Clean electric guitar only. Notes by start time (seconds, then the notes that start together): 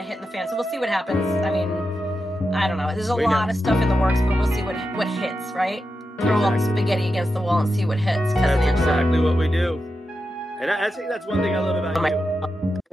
4.10 D#4 B4
4.31 C#4 A#4
4.51 B3 G#4
4.73 A#3 F#4
4.94 F#3 D#4
5.17 A#3 F#4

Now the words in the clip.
of hitting the fan. So we'll see what happens. I mean, I don't know. There's a We know. lot of stuff in the works, but we'll see what what hits. Right? Throw all the spaghetti against the wall and see what hits. Cousin That's Angela. exactly what we do. And I, I think that's one thing I love about Oh you.